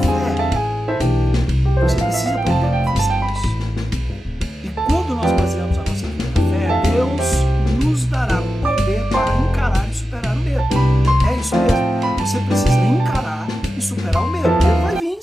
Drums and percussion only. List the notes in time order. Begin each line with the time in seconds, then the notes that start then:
0.03 hi-hat pedal, ride
0.37 ride
0.52 ride
1.00 hi-hat pedal, ride
1.34 snare, ride
1.49 ride
1.98 hi-hat pedal, ride
2.46 ride
2.96 hi-hat pedal, ride
3.28 ride
3.43 ride
3.60 snare
3.76 snare
3.92 hi-hat pedal, ride
4.41 ride
4.89 hi-hat pedal, ride
5.23 ride
5.38 ride
5.71 kick
5.86 hi-hat pedal, ride
6.03 snare
6.19 snare, ride
6.36 ride
6.84 hi-hat pedal, ride
7.18 ride
7.33 ride
7.66 snare
7.81 hi-hat pedal, ride
8.14 ride
8.29 ride
8.62 kick
8.78 hi-hat pedal, ride
9.11 snare, ride
9.27 ride
9.75 hi-hat pedal, ride
10.24 ride
10.71 hi-hat pedal, ride
11.04 snare, ride
11.20 ride
11.37 snare
11.53 snare
11.69 hi-hat pedal, ride
12.02 ride
12.18 ride
12.34 snare
12.50 snare
12.66 hi-hat pedal, ride
13.15 ride
13.48 snare
13.64 hi-hat pedal, ride
13.97 snare
14.13 ride
14.61 hi-hat pedal, ride